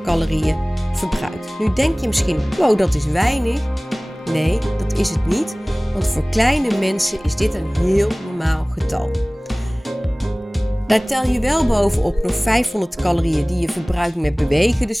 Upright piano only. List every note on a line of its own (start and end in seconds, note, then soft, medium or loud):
0.09 0.41 G#2 medium
0.09 0.41 G#3 medium
0.09 0.42 G4 medium
0.09 0.42 C5 medium
0.41 1.07 F3 medium
0.41 1.07 C4 medium
0.41 1.08 G#4 medium
0.41 1.08 D#5 loud
1.13 1.83 F3 medium
1.13 1.83 C4 medium
1.13 1.83 G#4 medium
1.13 1.84 D#5 loud
1.81 2.14 C#3 loud
1.81 2.14 C#4 medium
1.81 2.15 F4 medium
1.81 2.15 C5 loud
2.16 2.82 C#3 loud
2.16 2.82 C#4 medium
2.16 2.82 F4 medium
2.16 2.83 C5 loud
3.22 4.19 C3 medium
3.22 4.19 A#3 medium
3.22 4.20 D#4 medium
3.22 4.20 C5 loud
4.26 4.61 C3 medium
4.26 4.62 A#3 medium
4.26 4.62 D#4 medium
4.26 4.62 C5 loud
4.64 5.28 G#2 loud
4.64 5.28 G#3 medium
4.64 5.28 G4 medium
4.64 5.29 C5 loud
5.30 5.63 G#2 medium
5.30 5.63 G#3 medium
5.30 5.64 G4 medium
5.30 5.64 C5 medium
5.67 5.99 G#2 medium
5.67 5.99 G#3 medium
5.67 6.00 G4 medium
5.67 6.00 C5 medium
5.99 6.65 F3 medium
5.99 6.65 C4 medium
5.99 6.66 G#4 medium
5.99 6.66 D#5 loud
6.71 7.41 F3 loud
6.71 7.41 C4 medium
6.71 7.41 G#4 medium
6.71 7.42 D#5 loud
7.39 7.72 C#3 loud
7.39 7.73 C#4 medium
7.39 7.73 F4 medium
7.39 7.73 C5 loud
7.75 8.40 C#3 loud
7.75 8.40 C#4 medium
7.75 8.41 F4 medium
7.75 8.41 C5 loud
8.80 9.77 C3 medium
8.80 9.78 A#3 medium
8.80 9.78 D#4 medium
8.80 9.78 C5 loud
9.85 10.20 C3 medium
9.85 10.20 A#3 medium
9.85 10.20 D#4 medium
9.85 10.21 C5 loud
10.22 10.86 G#2 medium
10.22 10.86 G#3 medium
10.22 10.86 G4 medium
10.22 10.87 C5 loud
10.88 11.21 G#2 medium
10.88 11.22 G#3 medium
10.88 11.22 G4 medium
10.88 11.22 C5 medium
11.26 11.58 G#2 medium
11.26 11.58 G#3 medium
11.26 11.58 G4 medium
11.26 11.58 C5 medium
11.58 12.23 F3 medium
11.58 12.24 C4 medium
11.58 12.24 G#4 medium
11.58 12.24 D#5 loud
12.29 12.99 F3 medium
12.29 12.99 C4 medium
12.29 13.00 G#4 medium
12.29 13.00 D#5 loud
12.97 13.30 C#3 medium
12.97 13.31 C#4 medium
12.97 13.31 F4 medium
12.97 13.31 C5 loud
13.33 13.98 F3 medium
13.33 13.98 C#4 medium
13.33 13.99 F4 medium
13.33 13.99 C5 medium
14.38 14.90 C3 medium
14.38 14.90 A#3 medium
14.38 14.90 D#4 medium
14.38 14.90 C5 loud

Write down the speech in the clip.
calorieën verbruikt. Nu denk je misschien, wow, dat is weinig. Nee, dat is het niet, want voor kleine mensen is dit een heel normaal getal. Daar tel je wel bovenop nog 500 calorieën die je verbruikt met bewegen. Dus